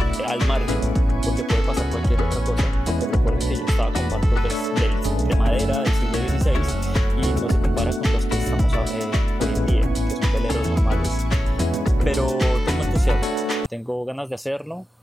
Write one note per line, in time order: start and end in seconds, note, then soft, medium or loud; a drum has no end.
0.00 0.10 B1 medium
0.00 0.64 A3 medium
0.00 0.65 A3 medium
0.00 0.65 B3 medium
0.00 0.65 D4 medium
0.00 0.13 E4 loud
0.00 0.43 E4 loud
0.00 0.66 F#4 medium
0.00 0.14 F#4 medium
0.00 0.14 A4 loud
0.00 0.14 D5 loud
0.00 0.64 F#5 medium
0.00 0.66 D6 medium
0.00 closed hi-hat soft
0.13 open hi-hat loud
0.13 cabasa medium
0.27 muted clean electric guitar stroke soft
0.27 closed hi-hat medium
0.27 cabasa soft
0.41 0.68 E4 medium
0.41 0.68 F#4 medium
0.41 0.83 G#4 loud
0.41 0.67 A4 medium
0.41 0.69 D5 loud
0.41 kick loud
0.41 clap loud
0.41 closed hi-hat medium
0.41 cabasa soft
0.55 closed hi-hat soft
0.67 0.80 A1 medium
0.67 0.92 G#3 medium
0.67 0.92 B3 medium
0.67 1.01 C#4 loud
0.67 0.92 C#4 medium
0.67 0.93 E4 loud
0.67 1.01 G#4 medium
0.67 1.01 A4 medium
0.67 5.28 B4 medium
0.67 1.02 B4 loud
0.67 3.11 G#5 medium
0.67 3.11 C#6 medium
0.67 open hi-hat loud
0.67 cabasa medium
0.82 0.93 A1 loud
0.82 closed hi-hat medium
0.82 cabasa soft
0.95 1.19 A1 loud
0.95 2.83 B3 medium
0.95 2.83 C#4 medium
0.95 2.84 E4 medium
0.95 kick loud
0.95 closed hi-hat medium
0.95 cabasa soft
1.09 muted clean electric guitar stroke medium
1.09 closed hi-hat soft
1.22 1.35 A1 medium
1.22 muted clean electric guitar stroke soft
1.22 open hi-hat loud
1.22 cabasa medium
1.37 closed hi-hat medium
1.37 cabasa soft
1.50 1.79 A4 loud
1.50 kick loud
1.50 clap loud
1.50 closed hi-hat medium
1.50 cabasa soft
1.64 muted clean electric guitar stroke soft
1.64 closed hi-hat soft
1.77 1.89 C#2 medium
1.77 1.98 C#4 medium
1.77 2.06 F#4 loud
1.77 1.98 G#4 medium
1.77 1.98 A4 medium
1.77 1.99 B4 loud
1.77 open hi-hat loud
1.77 cabasa medium
1.91 2.33 E2 medium
1.91 closed hi-hat soft
1.91 cabasa soft
2.04 2.86 C#4 medium
2.04 kick loud
2.04 closed hi-hat medium
2.04 cabasa soft
2.18 2.32 C#4 loud
2.18 2.32 G#4 loud
2.18 2.32 A4 loud
2.18 2.32 B4 loud
2.18 closed hi-hat soft
2.32 2.83 A1 medium
2.32 open hi-hat loud
2.32 cabasa medium
2.46 muted clean electric guitar stroke soft
2.46 closed hi-hat medium
2.46 cabasa soft
2.58 2.86 C#4 loud
2.58 2.86 G#4 medium
2.58 2.87 A4 medium
2.58 2.87 B4 loud
2.58 kick loud
2.58 clap loud
2.58 closed hi-hat soft
2.58 cabasa soft
2.73 closed hi-hat soft
2.86 2.98 E2 medium
2.86 3.10 G#3 medium
2.86 3.10 B3 medium
2.86 3.11 C#4 medium
2.86 3.11 E4 loud
2.86 open hi-hat loud
2.86 cabasa medium
3.01 closed hi-hat medium
3.01 cabasa soft
3.13 3.37 B1 loud
3.13 4.47 A3 medium
3.13 4.48 D4 medium
3.13 4.48 F#4 medium
3.13 4.47 C#5 medium
3.13 5.30 A5 medium
3.13 5.30 B5 medium
3.13 muted clean electric guitar stroke loud
3.13 kick loud
3.13 closed hi-hat medium
3.13 cabasa soft
3.27 muted clean electric guitar stroke medium
3.27 closed hi-hat soft
3.40 3.53 B1 medium
3.40 muted clean electric guitar stroke soft
3.40 open hi-hat loud
3.40 cabasa medium
3.55 closed hi-hat soft
3.55 cabasa soft
3.68 3.81 A4 loud
3.68 kick loud
3.68 clap loud
3.68 closed hi-hat medium
3.68 cabasa soft
3.82 muted clean electric guitar stroke soft
3.82 closed hi-hat soft
3.95 4.07 E2 medium
3.95 4.16 D4 medium
3.95 4.16 F#4 medium
3.95 4.07 F#4 loud
3.95 4.16 A4 medium
3.95 4.17 B4 loud
3.95 open hi-hat loud
3.95 cabasa medium
4.10 4.47 F#1 medium
4.10 closed hi-hat soft
4.10 cabasa soft
4.22 5.00 A4 loud
4.22 kick loud
4.22 closed hi-hat soft
4.22 cabasa soft
4.36 4.50 D4 loud
4.36 4.50 F#4 loud
4.36 4.50 A4 loud
4.36 4.50 B4 loud
4.36 closed hi-hat soft
4.50 5.01 A3 loud
4.50 5.02 D4 medium
4.50 5.02 A4 loud
4.50 5.02 C#5 medium
4.50 open hi-hat loud
4.50 cabasa medium
4.64 muted clean electric guitar stroke soft
4.64 closed hi-hat medium
4.64 cabasa soft
4.76 5.04 D4 medium
4.76 5.04 F#4 medium
4.76 5.05 A4 medium
4.76 5.05 B4 loud
4.76 kick loud
4.76 clap loud
4.76 closed hi-hat medium
4.76 cabasa soft
4.92 closed hi-hat soft
5.04 5.19 F#1 medium
5.04 5.29 A3 medium
5.04 5.29 C#4 medium
5.04 5.29 D4 medium
5.04 5.29 G#4 medium
5.04 open hi-hat loud
5.04 cabasa medium
5.19 5.30 B1 loud
5.19 closed hi-hat medium
5.19 cabasa soft
5.31 5.55 F#1 loud
5.31 7.19 A3 medium
5.31 9.37 A3 medium
5.31 7.20 C#4 medium
5.31 7.20 E4 medium
5.31 9.37 F#5 medium
5.31 7.20 G#5 medium
5.31 7.48 E6 medium
5.31 muted clean electric guitar stroke loud
5.31 kick loud
5.31 closed hi-hat medium
5.31 cabasa medium
5.31 cabasa soft
5.45 muted clean electric guitar stroke medium
5.45 closed hi-hat soft
5.45 high conga medium
5.45 cabasa soft
5.59 5.71 F#1 medium
5.59 muted clean electric guitar stroke soft
5.59 open hi-hat loud
5.59 cabasa medium
5.73 closed hi-hat soft
5.73 cabasa medium
5.73 cabasa soft
5.86 6.15 A4 loud
5.86 kick loud
5.86 clap loud
5.86 closed hi-hat medium
5.86 cabasa medium
5.86 cabasa soft
6.00 muted clean electric guitar stroke soft
6.00 closed hi-hat soft
6.00 cabasa soft
6.13 6.26 B1 medium
6.13 6.34 E4 medium
6.13 6.35 F#4 medium
6.13 6.41 F#4 loud
6.13 6.35 A4 medium
6.13 6.35 C#5 loud
6.13 open hi-hat loud
6.13 cabasa medium
6.28 6.69 C#2 medium
6.28 closed hi-hat soft
6.28 low conga medium
6.28 cabasa soft
6.28 cabasa medium
6.41 7.19 C#4 medium
6.41 kick loud
6.41 closed hi-hat soft
6.41 cabasa medium
6.41 cabasa soft
6.55 6.68 E4 loud
6.55 6.68 F#4 loud
6.55 6.68 A4 loud
6.55 6.69 C#5 loud
6.55 closed hi-hat soft
6.55 high conga medium
6.55 cabasa soft
6.68 7.19 F#1 medium
6.68 open hi-hat loud
6.68 high bongo medium
6.68 cabasa medium
6.82 muted clean electric guitar stroke soft
6.82 closed hi-hat medium
6.82 cabasa medium
6.82 cabasa soft
6.95 7.23 E4 medium
6.95 7.23 F#4 medium
6.95 7.23 A4 medium
6.95 7.23 C#5 medium
6.95 kick loud
6.95 clap loud
6.95 closed hi-hat medium
6.95 cabasa medium
6.95 cabasa soft
7.10 closed hi-hat soft
7.10 cabasa soft
7.22 7.35 C#2 medium
7.22 7.47 A3 medium
7.22 7.47 C#4 medium
7.22 7.47 E4 medium
7.22 7.47 F#4 loud
7.22 open hi-hat loud
7.22 low conga medium
7.22 cabasa medium
7.36 closed hi-hat medium
7.36 high bongo medium
7.36 low conga medium
7.36 cabasa soft
7.36 cabasa medium
7.49 7.73 E1 loud
7.49 9.37 A3 medium
7.49 9.38 B3 medium
7.49 9.38 D4 medium
7.49 9.38 F#4 medium
7.49 muted clean electric guitar stroke loud
7.49 kick loud
7.49 closed hi-hat medium
7.49 cabasa medium
7.49 cabasa soft
7.64 muted clean electric guitar stroke medium
7.64 closed hi-hat soft
7.64 high conga medium
7.64 cabasa soft
7.76 7.89 E1 medium
7.76 muted clean electric guitar stroke soft
7.76 open hi-hat loud
7.76 high bongo medium
7.76 cabasa medium
7.92 closed hi-hat medium
7.92 cabasa soft
7.92 cabasa medium
8.04 8.17 A4 loud
8.04 kick loud
8.04 clap loud
8.04 closed hi-hat medium
8.04 cabasa medium
8.04 cabasa soft
8.18 muted clean electric guitar stroke soft
8.18 closed hi-hat soft
8.18 cabasa soft
8.31 8.44 A1 medium
8.31 8.52 E4 medium
8.31 8.52 F#4 medium
8.31 8.61 F#4 loud
8.31 8.53 A4 medium
8.31 8.53 D5 loud
8.31 open hi-hat loud
8.31 high bongo medium
8.31 cabasa medium
8.46 8.83 B1 medium
8.46 closed hi-hat medium
8.46 low conga medium
8.46 cabasa medium
8.46 cabasa soft
8.59 9.41 E4 medium
8.59 kick loud
8.59 closed hi-hat medium
8.59 cabasa medium
8.59 cabasa soft
8.73 8.86 E4 loud
8.73 8.86 F#4 loud
8.73 8.87 A4 loud
8.73 8.87 D5 loud
8.73 closed hi-hat soft
8.73 cabasa soft
8.87 open hi-hat loud
8.87 cabasa medium
9.00 muted clean electric guitar stroke soft
9.00 closed hi-hat medium
9.00 cabasa medium
9.00 cabasa soft
9.13 9.41 E4 medium
9.13 9.40 F#4 medium
9.13 9.40 A4 medium
9.13 9.41 D5 loud
9.13 kick loud
9.13 clap loud
9.13 closed hi-hat medium
9.13 cabasa soft
9.13 cabasa medium
9.28 closed hi-hat soft
9.28 cabasa soft
9.40 9.53 A1 medium
9.40 9.65 G#3 medium
9.40 9.65 B3 medium
9.40 9.73 C#4 loud
9.40 9.65 C#4 medium
9.40 9.65 E4 loud
9.40 9.74 G#4 medium
9.40 9.74 A4 medium
9.40 13.66 B4 medium
9.40 9.74 B4 loud
9.40 11.84 G#5 medium
9.40 11.84 C#6 medium
9.40 open hi-hat loud
9.40 high conga medium
9.40 cabasa medium
9.55 9.66 A1 loud
9.55 closed hi-hat medium
9.55 cabasa medium
9.55 cabasa soft
9.68 9.91 A1 loud
9.68 11.56 B3 medium
9.68 11.56 C#4 medium
9.68 11.57 E4 medium
9.68 kick loud
9.68 closed hi-hat medium
9.68 cabasa medium
9.68 cabasa soft
9.82 muted clean electric guitar stroke medium
9.82 closed hi-hat soft
9.82 high conga medium
9.82 cabasa soft
9.95 10.07 A1 medium
9.95 muted clean electric guitar stroke soft
9.95 open hi-hat loud
9.95 cabasa medium
10.10 closed hi-hat medium
10.10 cabasa soft
10.10 cabasa medium
10.22 10.51 B4 loud
10.22 kick loud
10.22 clap loud
10.22 closed hi-hat medium
10.22 cabasa medium
10.22 cabasa soft
10.37 muted clean electric guitar stroke soft
10.37 closed hi-hat soft
10.37 cabasa soft
10.49 10.62 C#2 loud
10.49 10.71 C#4 medium
10.49 10.71 G#4 medium
10.49 10.78 A4 loud
10.49 10.71 A4 medium
10.49 10.71 C#5 loud
10.49 open hi-hat loud
10.49 cabasa medium
10.64 11.06 E2 medium
10.64 closed hi-hat medium
10.64 low conga medium
10.64 cabasa medium
10.64 cabasa soft
10.77 11.59 E4 loud
10.77 kick loud
10.77 closed hi-hat medium
10.77 cabasa medium
10.77 cabasa soft
10.91 11.04 C#4 loud
10.91 11.05 G#4 medium
10.91 11.05 A4 loud
10.91 11.05 B4 loud
10.91 closed hi-hat soft
10.91 high conga medium
10.91 cabasa soft
11.04 11.56 A1 medium
11.04 open hi-hat loud
11.04 high bongo medium
11.04 cabasa medium
11.18 muted clean electric guitar stroke soft
11.18 closed hi-hat medium
11.18 cabasa soft
11.18 cabasa medium
11.31 11.59 C#4 loud
11.31 11.59 G#4 medium
11.31 11.59 A4 medium
11.31 11.59 C#5 loud
11.31 kick loud
11.31 clap loud
11.31 closed hi-hat medium
11.31 cabasa soft
11.31 cabasa medium
11.46 closed hi-hat soft
11.46 cabasa soft
11.59 11.71 E2 medium
11.59 11.83 G#3 medium
11.59 11.83 B3 medium
11.59 11.83 C#4 medium
11.59 11.84 E4 loud
11.59 open hi-hat loud
11.59 low conga medium
11.59 cabasa medium
11.73 closed hi-hat medium
11.73 high bongo medium
11.73 low conga medium
11.73 cabasa soft
11.73 cabasa medium
11.86 12.09 B1 loud
11.86 13.20 A3 medium
11.86 13.20 D4 medium
11.86 13.21 F#4 medium
11.86 13.20 C#5 medium
11.86 13.66 A5 medium
11.86 muted clean electric guitar stroke loud
11.86 kick loud
11.86 closed hi-hat medium
11.86 cabasa soft
11.86 cabasa medium
12.00 muted clean electric guitar stroke medium
12.00 closed hi-hat soft
12.00 high conga medium
12.00 cabasa soft
12.13 12.26 B1 medium
12.13 muted clean electric guitar stroke soft
12.13 open hi-hat loud
12.13 high bongo medium
12.13 cabasa medium
12.28 closed hi-hat medium
12.28 cabasa medium
12.28 cabasa soft
12.41 12.69 A4 loud
12.41 kick loud
12.41 clap loud
12.41 closed hi-hat medium
12.41 cabasa soft
12.41 cabasa medium
12.55 muted clean electric guitar stroke soft
12.55 closed hi-hat soft
12.55 cabasa soft
12.67 12.80 E2 medium
12.67 12.89 D4 loud
12.67 12.89 F#4 medium
12.67 12.94 F#4 loud
12.67 12.89 A4 medium
12.67 12.89 B4 loud
12.67 clap medium
12.67 open hi-hat loud
12.67 high bongo medium
12.67 cabasa medium
12.82 13.19 F#1 medium
12.82 closed hi-hat medium
12.82 low conga medium
12.82 cabasa soft
12.82 cabasa medium
12.95 13.66 F#4 loud
12.95 kick loud
12.95 closed hi-hat medium
12.95 cabasa soft
12.95 cabasa medium
13.09 13.22 D4 loud
13.09 13.23 F#4 medium
13.09 13.23 A4 loud
13.09 13.23 B4 loud
13.09 closed hi-hat soft
13.09 high conga medium
13.09 cabasa soft
13.22 13.66 A3 loud
13.22 13.66 D4 medium
13.22 13.66 A4 loud
13.22 13.66 C#5 medium
13.22 open hi-hat loud
13.22 high bongo medium
13.22 cabasa medium
13.36 muted clean electric guitar stroke soft
13.36 closed hi-hat medium
13.36 cabasa medium
13.36 cabasa soft
13.49 13.66 D4 medium
13.49 13.66 F#4 medium
13.49 13.66 A4 medium
13.49 13.66 B4 loud
13.49 clap loud
13.49 closed hi-hat medium
13.49 cabasa soft
13.49 cabasa medium